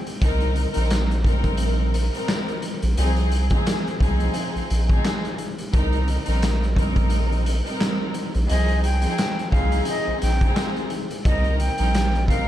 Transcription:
0.07 closed hi-hat
0.22 C2 G3 C4 D#4 A#4, kick, closed hi-hat
0.40 closed hi-hat
0.56 closed hi-hat
0.74 A#1 G3 C4 D#4 A#4, closed hi-hat
0.90 snare, clap, closed hi-hat
1.11 closed hi-hat
1.24 G3 C4 D#4 A#4, kick, closed hi-hat
1.44 kick, closed hi-hat
1.57 closed hi-hat
1.94 closed hi-hat
2.12 G3 C4 D#4 A#4, closed hi-hat
2.28 snare, clap, closed hi-hat
2.48 closed hi-hat
2.62 closed hi-hat
2.82 A#1, closed hi-hat
2.97 C2 F3 C4 D#4 G#4, closed hi-hat
3.16 closed hi-hat
3.32 closed hi-hat
3.50 F3 C4 D#4 G#4, kick, closed hi-hat
3.66 snare, clap, closed hi-hat
3.87 closed hi-hat
4.00 C2 F3 C4 D#4 G#4, kick, closed hi-hat
4.20 closed hi-hat
4.34 closed hi-hat
4.55 A#1, closed hi-hat
4.70 A#1, closed hi-hat
4.89 F3 C4 D#4 G#4, kick, closed hi-hat
5.05 snare, clap, closed hi-hat
5.25 closed hi-hat
5.38 closed hi-hat
5.58 closed hi-hat
5.74 C2 G3 C4 D#4 A#4, kick, closed hi-hat
5.92 closed hi-hat
6.08 closed hi-hat
6.26 A#1 G3 C4 D#4 A#4, closed hi-hat
6.42 snare, clap, closed hi-hat
6.63 closed hi-hat
6.76 G3 C4 D#4 A#4, kick, closed hi-hat
6.96 kick, closed hi-hat
7.10 closed hi-hat
7.32 closed hi-hat
7.46 closed hi-hat
7.64 G3 C4 D#4 A#4, closed hi-hat
7.81 snare, clap, closed hi-hat
8.14 closed hi-hat
8.35 A#1, closed hi-hat
8.49 C2 F3 C4 D#4 G#4 D#5, closed hi-hat
8.68 closed hi-hat
8.84 G5, closed hi-hat
9.02 F3 C4 D#4 G#4, closed hi-hat
9.18 snare, clap, closed hi-hat
9.39 closed hi-hat
9.52 C2 F3 C4 D#4 G#4 F5, kick, closed hi-hat
9.72 closed hi-hat
9.85 D#5, closed hi-hat
10.07 A#1
10.21 A#1 G5, snare, closed hi-hat
10.41 F3 C4 D#4 G#4, kick, closed hi-hat
10.56 snare, clap, closed hi-hat
10.76 closed hi-hat
10.90 closed hi-hat
11.11 closed hi-hat
11.25 C2 G3 C4 D#4 A#4 D#5, kick, closed hi-hat
11.44 closed hi-hat
11.59 G5, closed hi-hat
11.78 A#1 G3 C4 D#4 A#4, closed hi-hat
11.94 snare, clap, closed hi-hat
12.15 closed hi-hat
12.28 G3 C4 D#4 A#4 F5, kick, closed hi-hat

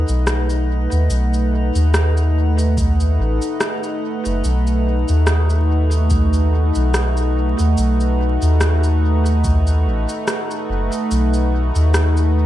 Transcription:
Already playing: A3 D#4 B4 D#5 F#5
0.08 B1, cabasa
0.27 cross-stick, cabasa
0.50 cabasa
0.92 D#2, cabasa
1.10 B1, cabasa
1.34 cabasa
1.75 D#2, cabasa
1.94 cross-stick, cabasa
2.17 cabasa
2.59 cabasa
2.77 kick, cabasa
3.00 cabasa
3.19 A1
3.42 cabasa
3.60 cross-stick, cabasa
3.83 cabasa
4.25 F#1, cabasa
4.44 B1 F#4, cabasa
4.67 cabasa
5.08 D#2, cabasa
5.27 cross-stick, cabasa
5.50 cabasa
5.91 cabasa
6.10 kick, cabasa
6.33 cabasa
6.75 B1, cabasa
6.94 cross-stick, cabasa
7.17 cabasa
7.59 D#2, cabasa
7.77 B1, cabasa
8.00 cabasa
8.42 D#2, cabasa
8.61 cross-stick, cabasa
8.84 cabasa
9.26 cabasa
9.44 D#2, kick, cabasa
9.67 cabasa
9.86 A1
10.09 cabasa
10.28 cross-stick, cabasa
10.51 cabasa
10.69 F#1
10.92 cabasa
11.11 B1, cabasa
11.34 cabasa
11.76 D#2, cabasa
11.94 cross-stick, cabasa
12.17 cabasa

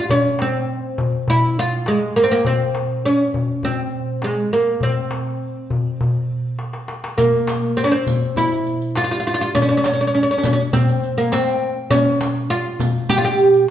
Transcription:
0.09 C#4, darbuka dum
0.39 C4, darbuka tek
0.98 darbuka dum
1.28 E4, darbuka dum
1.42 darbuka ka
1.59 F4
1.86 G#3, darbuka tek
2.16 A#3
2.23 C4
2.31 A#3
2.45 C4, darbuka dum
2.75 darbuka tek
3.05 C#4
3.34 darbuka dum
3.63 C4, darbuka dum
3.78 darbuka ka
4.22 G#3, darbuka tek
4.53 A#3
4.80 C4, darbuka dum
5.11 darbuka tek
5.26 darbuka ka
5.70 darbuka dum
6.01 darbuka dum
6.59 darbuka tek
6.73 darbuka ka
6.88 darbuka tek
7.04 darbuka ka
7.18 A#3, riq, darbuka dum
7.47 riq, darbuka tek
7.63 darbuka ka
7.77 C4
7.84 C#4
7.92 C4
8.07 riq, darbuka dum
8.36 E4, riq, darbuka dum
8.52 riq
8.67 riq
8.82 riq
8.96 F4, riq, darbuka tek
9.04 F4
9.11 F4, riq
9.20 F4
9.27 F4
9.34 F4
9.41 F4
9.55 C#4, riq, darbuka dum
9.62 C#4
9.69 C#4
9.77 C#4
9.84 C#4, riq, darbuka tek
9.94 C#4
10.00 C#4, darbuka ka
10.07 C#4
10.15 C#4
10.23 C#4
10.31 C#4
10.38 C#4
10.43 C#4, riq, darbuka dum
10.53 C#4
10.73 C4, riq, darbuka dum
10.89 riq
11.03 riq
11.18 A#3, riq
11.32 C4, riq, darbuka tek
11.47 riq
11.90 C#4, riq, darbuka dum
12.21 riq, darbuka tek
12.36 darbuka ka
12.50 F4
12.80 riq, darbuka dum
13.09 G4, riq, darbuka dum
13.18 F4
13.24 G4, riq
13.39 riq
13.54 riq

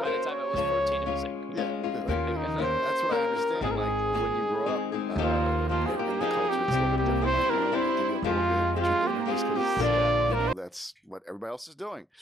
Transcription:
0.03 A#3 C#4 F#4 A#4 C5
0.31 C#5
0.53 C#2 C#3 F3 G#3 C#4 F4
0.58 C#5
1.06 G#3 C#4 F4 C#5
1.57 G#3 C#4 F4 C#5
1.83 G#3 C#4 F4 C#5
2.08 D#2 D#3 A#3 C#4 F4 G4 A#4
2.37 D#4
2.58 A#3 C#4 G4 A#4 C5
3.10 A#3 C#4 G4 A#4
3.36 C#4 G4 A#4
3.61 G#1 G#2 D#3 G#3 C4 D#4 G#4
3.71 A#4
3.76 G#4
4.14 G#3 C4 D#4 G#4
4.66 G#3 C4 D#4 G#4
4.92 G#3 C4 D#4 G#4
5.16 D#2 D#3 F3 A#3 D#4 G4
5.22 F4
5.69 F3 A#3 D#4 F4 G4
5.86 C4 G#4
5.96 A#3 D#4 G4
6.20 F3 A#3 D#4 G4 G#4
6.49 C4 G4
6.68 C2 C3
6.73 G3 C4 E4 G4
6.98 G4
7.04 A#3
7.21 G3 C4 E4 G4 C5
7.27 E4
7.46 C4 E4 G4 A#4
7.53 D4
7.72 G3 C4 E4 G4 C5
7.77 E4
8.22 F2 F3 G#3 C4 F4 G4
8.27 G#3 F4
8.76 G#3 C4 F4 G4
8.82 G#3
9.07 A#3 G4
9.25 G#3 C4 F4 G4
9.31 C4 G#4
9.55 C4 F4 G4
9.60 A#3
9.77 A#1 A#2 D3 F3 A#3 D4 A#4
9.82 F4 D5
10.31 F3 A#3 A#4
10.37 D4
10.48 D#4 C5

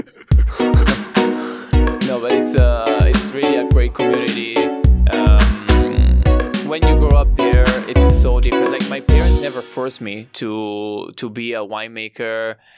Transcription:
0.32 kick
0.60 B3 D#4 F#4 A#4
0.74 kick
0.87 snare, clap
1.16 B3 D#4 F#4 A#4, snare, clap
1.73 B3 D#4 F#4 A#4, kick
1.87 cross-stick
2.01 snare
2.30 B3 D#4 F#4 G#4
2.58 kick
2.86 C#4 D4 F#4 A4
3.00 kick
3.14 snare, clap
3.43 C#4 D4 F#4 A4
3.71 kick
3.99 C#4 D4 F#4 A4
4.14 cross-stick
4.28 snare
4.56 C#4 D4 F#4 A4
4.84 B1, kick
5.12 B3 D#4 F#4 A#4
5.27 A#1, kick
5.40 snare, clap
5.69 B1 B3 D#4 F#4 B4, snare, clap
5.98 B1
6.25 B3 D#4 F#4 C#5, kick
6.40 cross-stick
6.54 snare
6.82 A#1 B3 D#4 F#4 A#4
7.11 F#1, kick
7.39 C#4 E4 F#4 B4
7.53 F#1, kick
7.67 snare, clap
7.96 C#2 C#4 E4 F#4 B4
8.10 kick
8.24 F#1
8.52 C#4 E4 F#4 B4
8.66 cross-stick
8.80 snare
9.09 B1 B3 D#4 F#4 A#4, kick, crash

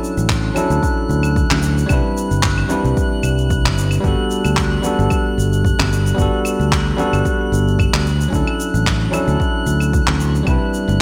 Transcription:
Already playing: F#3 C#4 D4 E4 A4 F#6
0.04 shaker
0.17 A1, shaker
0.29 kick, clap, shaker
0.54 F#3 C#4 D4 E4 A4, low conga, claves, shaker
0.70 D2, shaker
0.83 kick, shaker
1.09 D2, shaker
1.23 claves, shaker
1.36 kick, shaker
1.51 D2, clap, low conga
1.62 shaker
1.78 shaker
1.86 C2 G3 C4 D4, kick, claves, shaker
1.92 E4 B4
2.17 shaker
2.31 G1, shaker
2.43 kick, clap, shaker
2.58 claves
2.69 G3 C4 D4 E4 B4, low conga, shaker
2.85 C2, shaker
2.97 kick, shaker
3.23 C2, claves, shaker
3.38 shaker
3.50 kick, shaker
3.65 G1, clap
3.78 shaker
3.91 claves, shaker
4.00 G1 G3 B3 D4, kick, shaker
4.06 F#4 A4
4.31 shaker
4.45 D2, claves, shaker
4.57 kick, clap, shaker
4.82 G3 B3 D4 F#4 A4, low conga, shaker
4.99 G1, shaker
5.10 kick, claves, shaker
5.38 G1, shaker
5.53 shaker
5.65 kick, shaker
5.79 G1, clap, low conga, claves
5.93 shaker
6.07 shaker
6.14 G1 G3 B3 D4, kick
6.19 F#4 A4, shaker
6.45 claves, shaker
6.60 D2, shaker
6.72 kick, clap, shaker
6.97 G3 B3 D4 F#4 A4, low conga, shaker
7.13 G1, claves, shaker
7.25 kick, shaker
7.52 G1, shaker
7.68 shaker
7.79 kick, claves, shaker
7.94 D2, clap
8.06 shaker
8.21 shaker
8.28 F#3 C#4 D4
8.32 D2 E4 A4, kick, shaker
8.47 claves
8.60 shaker
8.74 A1, shaker
8.86 kick, clap, shaker
9.10 F#3 C#4 D4 E4 A4, low conga, claves, shaker
9.28 D2, shaker
9.40 kick, shaker
9.66 D2, shaker
9.80 claves, shaker
9.93 kick, shaker
10.07 D2, clap, low conga
10.20 shaker
10.35 shaker
10.43 C2 G3 C4 D4, kick, claves, shaker
10.49 E4 B4
10.74 shaker
10.88 G1, high conga, shaker

